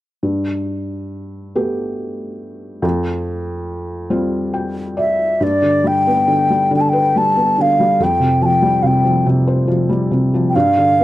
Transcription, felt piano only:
0.23 G2
1.55 A3 B3 G4
2.82 F2
4.10 G3 C4 F4
4.54 G5
4.97 D5
5.41 G2
5.62 D3
5.84 G3
6.07 B3
6.28 D3
6.50 G3
6.71 D3
6.93 B4
7.16 G3
7.36 B3
7.58 D3
7.80 G3
8.00 F2
8.20 C3
8.41 F3
8.62 G3
8.83 C3
9.05 F3
9.26 C3
9.47 C5
9.68 F3
9.89 G3
10.11 C3
10.34 F3
10.56 G2
10.77 D3
11.00 B3

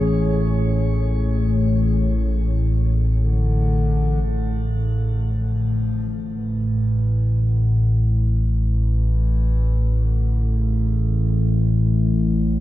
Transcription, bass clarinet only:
3.21 D3
4.26 C#3
5.31 F3
6.37 E3
7.41 D3
8.46 E3
10.04 D3
10.57 C#3

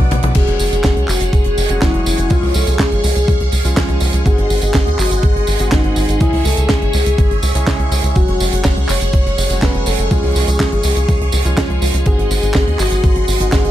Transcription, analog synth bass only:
0.11 B1
0.23 B1
0.35 F#1
0.48 F#1
0.60 F#1
0.72 F#1
0.84 F#1
0.96 C#2
1.08 F#1
1.21 F#1
1.33 F#1
1.45 F#1
1.57 F#1
1.70 F#1
1.82 F#1
1.94 F#1
2.06 F#1
2.19 F#1
2.31 C#2
2.43 C#2
2.55 C#2
2.67 C#2
2.79 C#2
2.92 G#1
3.04 C#2
3.16 C#2
3.28 C#2
3.40 C#2
3.53 C#2
3.65 C#2
3.77 C#2
3.89 C#2
4.01 C#2
4.13 C#2
4.26 G#1
4.38 G#1
4.50 G#1
4.62 G#1
4.74 G#1
4.87 D#2
4.99 G#1
5.11 G#1
5.23 G#1
5.35 G#1
5.48 G#1
5.60 G#1
5.72 G#1
5.84 G#1
5.97 G#1
6.09 G#1
6.21 C#2
6.33 C#2
6.45 C#2
6.58 C#2
6.70 C#2
6.82 G#1
6.94 C#2
7.06 C#2
7.18 G#1
7.31 G#1
7.43 C#2
7.55 C#2
7.67 C#2
7.79 C#2
7.92 C#2
8.04 C#2
8.16 F#1
8.28 F#1
8.40 F#1
8.53 F#1
8.65 F#1
8.77 C#2
8.89 F#1
9.01 F#1
9.14 F#1
9.26 F#1
9.38 F#1
9.50 F#1
9.62 F#1
9.74 F#1
9.87 F#1
9.99 F#1
10.11 C#2
10.23 C#2
10.35 C#2
10.48 C#2
10.60 C#2
10.72 G#1
10.84 C#2
10.96 C#2
11.09 C#2
11.21 C#2
11.33 C#2
11.45 C#2
11.57 C#2
11.70 C#2
11.82 C#2
11.94 C#2
12.06 G#1
12.18 G#1
12.31 G#1
12.43 G#1
12.55 G#1
12.67 D#2
12.79 G#1
12.91 G#1
13.04 G#1
13.16 G#1
13.28 G#1
13.40 G#1
13.53 G#1
13.65 G#1

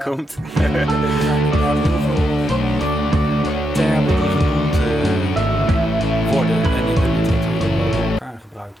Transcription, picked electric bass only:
0.57 D2
0.89 D2
1.21 D2
1.54 D2
1.86 D2
2.17 D2
2.49 B1
2.81 D2
3.13 D2
3.44 D2
3.76 D2
4.09 F#2
4.40 D2
4.73 D2
5.04 F#2
5.36 G#1
5.69 A1
6.00 A1
6.32 A1
6.65 A1
6.97 A1
7.29 A1
7.61 F#1
7.93 A1

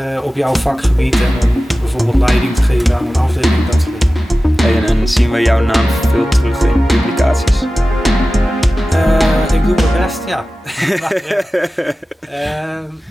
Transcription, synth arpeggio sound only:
0.55 A#3
0.70 C#4
0.84 F4
0.98 A#4
1.13 F4
1.27 C#4
1.42 A#3
1.56 C#4
1.70 F4
1.85 A#4
1.99 F4
2.14 C#4
2.28 A#3
2.43 C#4
2.57 F4
2.72 A#4
2.86 A#3
3.00 D#4
3.15 F4
3.29 F#4
3.44 F4
3.58 D#4
3.73 A#3
3.87 D#4
4.01 F4
4.16 F#4
4.30 F4
4.44 D#4
4.59 A#3
4.74 D#4
4.88 F4
5.02 F#4
5.17 A#3
5.31 C#4
5.46 F4
5.60 A#4
5.75 F4
5.89 C#4
6.03 A#3
6.18 C#4
6.32 F4
6.46 A#4
6.61 F4
6.75 C#4
6.90 A#3
7.04 C#4
7.19 F4
7.33 A#4
7.48 G#3
7.62 C4
7.76 F4
7.91 G#4
8.05 F4
8.20 C4
8.34 G#3
8.48 C4
8.63 F4
8.77 G#4
8.92 F5
9.06 G#3
9.21 G#5
9.35 C4
9.50 G#3
9.64 G#3
9.78 A#3

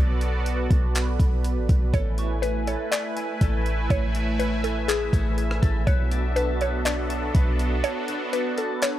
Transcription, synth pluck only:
1.94 C#5
2.42 B4
2.68 C#5
2.92 D5
3.91 C#5
4.39 B4
4.64 A4
4.88 G#4
5.87 C#5
6.36 B4
6.61 C#5
6.85 D5
7.84 C#5
8.33 B4
8.58 A4
8.82 C#5

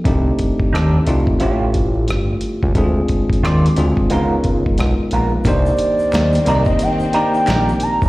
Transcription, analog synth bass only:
0.06 C2
0.74 D#2
1.07 C2
1.41 A1
2.08 G1
2.63 C#2
2.76 D2
3.43 D#2
3.77 D2
4.11 C#2
4.79 B1
5.12 A#1
5.45 C2
6.13 D#2
6.47 C2
7.48 A#1
8.02 D#1

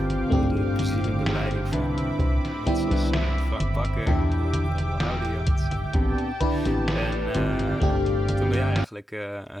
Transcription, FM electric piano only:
0.30 A3 C4 D4 G4
2.66 G3 B3 D4 E4
2.91 G3 B3 D4 E4
4.06 B3 D4 E4 G4
6.40 D4 E4 B4
7.80 A3 C4 D4 G4

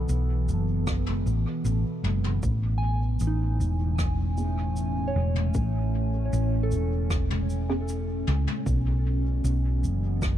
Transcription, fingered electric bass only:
0.09 B1
0.48 F#1
1.26 A1
1.65 A1
2.03 F#1
2.43 A1
3.21 A1
3.60 E1
5.16 E1
5.55 A1
6.33 A1
6.72 E1
8.28 C#2
8.66 B1
9.44 B1
9.83 F#1

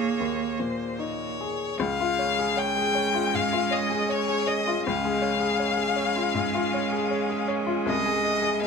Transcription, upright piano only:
Already playing: D#2 A#2 D#4 G#4
0.20 D#2
0.59 A#2
0.99 D#4
1.41 G#4
1.80 C#2
2.00 F4
2.19 C#5
2.39 G#4
2.57 C#5
2.77 G#4
2.95 C#5
3.14 F4
3.34 G#2
3.53 F4
3.71 C#5
3.90 G#4
4.09 C#5
4.28 G#4
4.47 C#5
4.67 F4
4.87 C#2
5.05 G#3
5.22 C#5
5.40 G#4
5.59 C#5
5.77 G#4
5.96 C#5
6.16 F4
6.34 G#2
6.55 F4
6.74 C#5
6.93 G#4
7.11 C#5
7.30 G#4
7.48 C#5
7.67 F4
7.86 C2
8.06 G#4
8.23 D#5
8.42 G#4
8.61 D#5

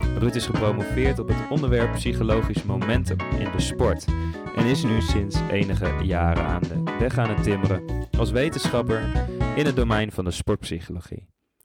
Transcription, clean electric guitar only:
0.55 A3 C#4 D#4 B4
1.80 A3 C#4 D#4 B4
2.31 A3 C#4 D#4 B4
2.81 A3 C#4 D#4 B4
3.20 A3 C#4 D#4 C#5
3.46 A3 C#4 D#4 B4
4.58 G#3 D4 F#4 B4
5.85 G#3 D4 F#4 B4
6.36 G#3 D4 F#4 B4
6.87 G#3 D4 F#4 B4
7.25 G#3 D4 F#4 C#5
7.51 G#3 D4 F#4 B4
8.64 A3 C#4 D#4 B4
9.90 A3 C#4 D#4 B4

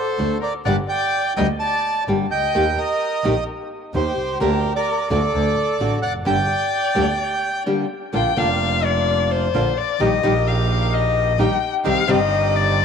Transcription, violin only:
Already playing: A4
0.41 A#4
0.65 D5
0.90 D5
1.37 D#5
1.60 D5
2.32 D#5
2.78 A#4
3.96 G4
4.42 G4
4.76 A#4
5.11 A4
6.03 D5
6.26 D5
8.14 G5
8.38 F5
8.85 D5
9.31 C5
9.78 D5
10.01 D#5
10.48 F5
10.93 D#5
11.40 G5
11.86 F5
12.10 D#5
12.56 D5

